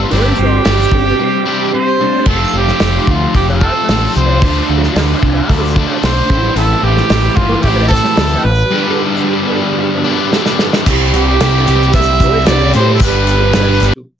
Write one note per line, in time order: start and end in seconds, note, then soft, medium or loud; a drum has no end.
0.00 0.10 C4 medium
0.00 0.11 D4 loud
0.00 0.13 F4 medium
0.10 0.32 G1 loud
0.10 1.45 G2 medium
0.10 0.37 G3 medium
0.10 0.37 C4 medium
0.10 0.38 D4 medium
0.10 1.73 G4 medium
0.10 open hi-hat soft
0.38 0.58 G1 medium
0.38 0.63 G3 medium
0.38 0.63 C4 medium
0.63 0.85 G1 medium
0.63 0.90 G3 medium
0.63 0.91 C4 medium
0.63 0.91 D4 medium
0.63 1.45 G4 medium
0.63 snare loud
0.63 open hi-hat medium
0.92 1.12 G1 medium
0.92 1.17 G3 medium
0.92 1.17 C4 medium
0.92 1.98 D4 medium
0.92 kick medium
1.20 1.44 G3 medium
1.20 1.44 C4 medium
1.46 1.71 G3 medium
1.46 1.71 C4 medium
1.46 1.72 D4 medium
1.46 2.27 G4 medium
1.74 1.98 G3 medium
1.74 1.98 C4 medium
1.74 2.29 C5 medium
2.00 2.25 G3 medium
2.00 2.25 C4 medium
2.00 2.27 D4 medium
2.25 2.44 F1 medium
2.25 4.39 F2 medium
2.25 4.40 C3 medium
2.25 3.59 F3 medium
2.25 3.62 A3 medium
2.25 3.61 C4 medium
2.25 2.54 A4 medium
2.25 kick loud
2.25 crash medium
2.30 3.59 F4 medium
2.53 2.71 F1 medium
2.57 3.12 G4 medium
2.68 snare soft
2.80 2.98 F1 medium
2.80 snare loud
2.80 open hi-hat soft
3.07 3.25 D2 medium
3.07 3.35 F4 medium
3.07 kick medium
3.34 3.69 F1 medium
3.34 3.47 G4 medium
3.34 kick medium
3.34 open hi-hat soft
3.60 3.87 F3 medium
3.60 3.89 A3 medium
3.60 3.90 C4 medium
3.60 3.86 F4 medium
3.60 4.12 A4 loud
3.60 kick medium
3.88 4.06 A1 medium
3.88 4.39 F3 medium
3.88 4.41 A3 medium
3.88 4.42 C4 medium
3.88 4.42 F4 medium
3.88 snare loud
3.88 open hi-hat soft
4.16 4.42 C2 medium
4.16 4.65 C5 medium
4.40 4.60 D2 medium
4.40 5.74 D3 medium
4.40 5.75 A3 medium
4.40 5.75 D4 medium
4.40 5.75 F4 medium
4.40 kick loud
4.40 open hi-hat soft
4.69 4.86 D2 medium
4.83 snare soft
4.96 5.13 D2 medium
4.96 snare loud
4.96 open hi-hat medium
5.23 5.40 C2 medium
5.23 kick medium
5.49 5.84 D2 medium
5.49 kick medium
5.49 open hi-hat soft
5.76 6.00 D3 medium
5.76 6.02 A3 medium
5.76 6.02 D4 medium
5.76 6.01 F4 medium
5.76 kick medium
6.02 6.20 B1 medium
6.02 6.28 D3 medium
6.02 6.28 A3 medium
6.02 6.29 D4 medium
6.02 6.59 C5 loud
6.02 snare loud
6.02 open hi-hat soft
6.06 6.30 F4 medium
6.27 6.48 A1 medium
6.27 7.61 A2 medium
6.27 7.62 E3 loud
6.27 7.62 A3 medium
6.27 7.63 C4 loud
6.27 7.63 E4 loud
6.27 kick medium
6.55 6.73 A1 medium
6.55 6.85 A4 medium
6.55 open hi-hat soft
6.83 7.00 A1 medium
6.83 7.37 G4 loud
6.97 snare soft
7.10 7.28 A1 medium
7.10 snare loud
7.10 open hi-hat medium
7.36 7.54 G1 medium
7.36 7.62 F4 medium
7.36 kick medium
7.62 7.99 A1 loud
7.62 7.89 A2 medium
7.62 7.89 E3 medium
7.62 7.90 A3 medium
7.62 7.89 C4 medium
7.62 7.88 G4 medium
7.62 kick medium
7.62 open hi-hat soft
7.67 7.88 E4 medium
7.88 8.44 E3 medium
7.88 8.43 A3 medium
7.88 8.43 C4 medium
7.88 8.42 E4 medium
7.88 8.45 A4 loud
7.88 kick medium
7.93 8.44 A2 medium
8.04 snare soft
8.17 8.35 D2 medium
8.17 snare loud
8.17 open hi-hat soft
8.44 8.62 A1 medium
8.44 8.98 B4 loud
8.70 10.04 G2 medium
8.70 10.04 D3 medium
8.70 10.86 F3 medium
8.70 10.05 G3 medium
8.70 10.05 B3 medium
8.70 10.03 D4 medium
8.70 10.86 G4 loud
10.04 10.31 D3 medium
10.04 10.32 G3 medium
10.04 10.31 B3 medium
10.04 10.30 D4 medium
10.08 10.30 G2 medium
10.31 10.84 G2 medium
10.31 10.85 D3 medium
10.31 10.85 G3 medium
10.31 10.86 B3 loud
10.31 10.86 D4 medium
10.31 snare medium
10.46 snare medium
10.59 snare medium
10.73 snare medium
10.86 11.12 C2 loud
10.86 11.39 C3 medium
10.86 11.40 E3 medium
10.86 11.40 G3 medium
10.86 11.40 C4 loud
10.86 11.41 E4 medium
10.86 11.42 G4 loud
10.86 kick loud
10.86 crash loud
10.86 crash medium
10.86 shaker loud
11.13 11.39 C2 medium
11.13 11.90 G4 loud
11.13 crash medium
11.13 shaker medium
11.40 11.66 C2 medium
11.40 11.67 C3 medium
11.40 11.66 E3 medium
11.40 11.68 G3 medium
11.40 11.68 C4 medium
11.40 11.68 E4 medium
11.40 11.68 G4 medium
11.40 snare loud
11.40 crash medium
11.40 shaker medium
11.67 11.93 C2 medium
11.67 11.93 C3 medium
11.67 11.93 E3 medium
11.67 11.95 G3 medium
11.67 11.95 C4 medium
11.67 11.95 E4 medium
11.67 11.96 G4 medium
11.67 crash medium
11.67 shaker medium
11.93 12.19 C2 medium
11.93 12.47 C3 loud
11.93 12.47 E3 medium
11.93 12.47 G3 loud
11.93 12.47 C4 medium
11.93 12.48 E4 loud
11.93 12.49 G4 loud
11.93 12.48 E5 loud
11.93 kick loud
11.93 crash medium
11.93 shaker medium
12.20 12.46 C2 medium
12.20 kick medium
12.20 crash medium
12.20 shaker medium
12.46 12.73 C2 medium
12.46 12.73 C3 medium
12.46 12.74 E3 medium
12.46 12.75 G3 medium
12.46 12.74 C4 loud
12.46 12.75 E4 loud
12.46 12.76 G4 loud
12.46 12.74 D5 loud
12.46 snare loud
12.46 crash medium
12.46 shaker medium
12.73 13.00 A2 medium
12.73 12.99 C3 medium
12.73 13.00 E3 loud
12.73 13.01 G3 loud
12.73 13.00 C4 medium
12.73 13.00 E4 loud
12.73 13.03 G4 loud
12.73 12.93 C5 loud
12.73 crash medium
12.73 shaker medium
12.94 13.03 A4 medium
13.00 13.51 G1 loud
13.00 13.52 G2 medium
13.00 13.53 D3 medium
13.00 13.54 G3 loud
13.00 13.54 B3 loud
13.00 13.56 G4 loud
13.00 13.94 B4 loud
13.00 kick loud
13.00 crash medium
13.00 shaker medium
13.04 13.55 D4 loud
13.27 crash medium
13.27 shaker medium
13.53 13.80 G1 medium
13.53 13.80 G2 medium
13.53 13.80 D3 medium
13.53 13.81 G3 medium
13.53 13.82 B3 medium
13.53 13.82 D4 medium
13.53 13.81 G4 medium
13.53 snare loud
13.53 crash medium
13.53 shaker medium
13.80 13.94 G1 medium
13.80 13.94 G2 medium
13.80 13.94 D3 medium
13.80 13.94 G3 medium
13.80 13.94 B3 medium
13.80 13.94 D4 loud
13.80 13.94 G4 medium
13.80 crash medium
13.80 shaker medium